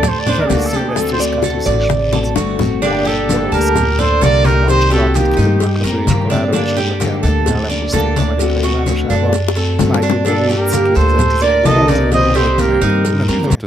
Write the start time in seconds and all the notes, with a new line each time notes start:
Already playing: D2 A4
0.03 muted steel-string acoustic guitar stroke, high bongo, high conga, low conga, long guiro, maracas
0.08 C5
0.19 D5
0.26 A#3 D4 A4 C5, high bongo, high conga, low conga, maracas
0.39 A#4
0.47 D2 D3 G3 A#3 D4 G4, high bongo, low bongo, high conga, short guiro, maracas
0.52 F#4 A4
0.66 A4
0.73 A#3 D4 G4 A4, high bongo, short guiro, maracas
0.88 G#4
0.95 D3 A3 C4 F#4, high bongo, high conga, long guiro, maracas
1.00 A4
1.12 C5
1.19 A3 C4 F#4 D5, high bongo, high conga, maracas
1.41 D3 A3 C4 F#4 A4, high bongo, high conga, short guiro, maracas
1.66 A1 D5, high conga, short guiro, maracas
1.88 muted steel-string acoustic guitar stroke, high bongo, high conga, long guiro, maracas
2.12 A3 C4 F#4 A4, high bongo, high conga, maracas
2.35 G1 D3 A3 C4 F#4, low bongo, short guiro, maracas
2.59 A3 C4 F#4, low bongo, low conga, short guiro, maracas
2.82 D3 G3 A#3 D4 G4 A4, cowbell, high conga, long guiro, maracas
3.04 A#3 D4 G4 A4, high conga, maracas
3.28 D3 G3 A#3 D4 A4, cowbell, high conga, short guiro, maracas
3.52 D2 G4 A#4 A5, high conga, short guiro, maracas
3.75 muted steel-string acoustic guitar stroke, cowbell, high conga, low conga, long guiro, maracas
3.98 A#3 D4 A4 C5 D5, high conga, low conga, maracas
4.21 C2 D3 G3 A#3 D4 A4 A#4 D5, cowbell, high conga, short guiro, maracas
4.44 D4 D#4 G4 A4 A#4, cowbell, high conga, short guiro, maracas
4.67 C3 D#3 A#3 C4 G4 C5, cowbell, high conga, long guiro, maracas
4.90 A#3 C4 F#4 G4 A4, cowbell, high conga, maracas
5.14 C3 D#3 A#3 C4 D#4 G4, cowbell, high conga, short guiro, maracas
5.37 G2 D#4, high conga, short guiro, maracas
5.60 muted steel-string acoustic guitar stroke, cowbell, high conga, long guiro, maracas
5.84 F#2 A#3 C4 G4 A#4, cowbell, high conga, maracas
6.07 G2 C3 D#3 A#3 C4 G4, cowbell, high conga, short guiro, maracas
6.30 A#3 C4 D4 G4, cowbell, high conga, short guiro, maracas
6.53 D3 G3 A#3 D4 A4, cowbell, high conga, long guiro, maracas
6.76 A#3 D4 G4 A4, high conga, maracas
6.99 D3 G3 A#3 D4 A4, cowbell, high conga, short guiro, maracas
7.23 D2 A4, high conga, short guiro, maracas
7.46 muted steel-string acoustic guitar stroke, cowbell, high conga, low conga, long guiro, maracas
7.70 A#3 D4 A4 D5, high conga, maracas
7.92 D2 D3 G3 A#3 D4 A4, cowbell, high conga, short guiro, maracas
8.16 A#3 D4 A4, cowbell, high conga, short guiro, maracas
8.39 D3 A3 C4 F#4, cowbell, high conga, long guiro, maracas
8.63 A3 C4 F#4, cowbell, high conga, maracas
8.86 D3 A3 C4 F#4, cowbell, high conga, short guiro, maracas
9.09 F#2 D4, high conga, short guiro, maracas
9.32 muted steel-string acoustic guitar stroke, cowbell, high bongo, high conga, long guiro, maracas
9.48 high bongo
9.55 A3 C4 F#4 A4, cowbell, high conga, maracas
9.78 G2 D3 A3 C4 F#4, cowbell, low bongo, high conga, short guiro, maracas
9.94 low bongo
10.01 A3 C4 D4 F#4, cowbell, short guiro, maracas
10.10 low bongo
10.25 D3 G3 A#3 D4 A4, cowbell, high conga, long guiro, maracas
10.48 A#3 D4 G4 A4 A#4, high conga, maracas
10.71 D3 G3 A#3 D4 A4, cowbell, high conga, short guiro, maracas
10.95 D2 A4 C5, high conga, short guiro, maracas
11.18 muted steel-string acoustic guitar stroke, cowbell, high conga, low conga, long guiro, maracas
11.41 A#3 D4 A4 A#4 D5, high conga, maracas
11.64 C2 D3 G3 A#3 D4 A4 A#4 D#5, cowbell, high conga, short guiro, maracas
11.87 A#3 D4 D#4 A4 A#4 D5, cowbell, high conga, short guiro, maracas
12.11 C3 D#3 A#3 C4 G4 C5 D#5, cowbell, high conga, long guiro, maracas
12.35 A#3 C4 G4 A4 C5, cowbell, high conga, maracas
12.57 C3 D#3 A#3 C4 G4 A#4, cowbell, high conga, short guiro, maracas
12.61 G4
12.81 G2 D#4, high conga, short guiro, maracas
13.04 muted steel-string acoustic guitar stroke, cowbell, high conga, long guiro, maracas
13.28 F#2 A#3 C4 G4 A#4, cowbell, high conga, maracas
13.50 G2 C3 D#3 A#3, cowbell, high conga, short guiro, maracas